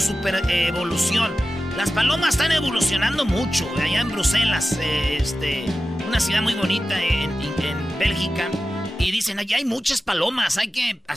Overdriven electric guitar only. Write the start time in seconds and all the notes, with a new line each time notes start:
0.01 G5
0.32 F5
0.48 G5
0.63 F5
0.78 D5
0.93 C5
1.10 D5
1.24 C5
1.42 A4
1.57 F4
3.31 A4
3.63 C5
3.96 D5
4.11 F5
4.45 A5
4.60 G5
4.76 C5
6.01 C5
6.19 A#4
6.35 G#4
6.52 C5
6.67 A#4
6.82 G#4
6.98 C5
7.12 A#4
7.30 G#4
7.44 C5
7.62 A#4
7.79 G#4
7.94 E4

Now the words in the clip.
super eh, evolución. Las palomas están evolucionando mucho. Allá en Bruselas, eh, este, una ciudad muy bonita en, en, en Bélgica. Y dicen, allá hay muchas palomas, hay que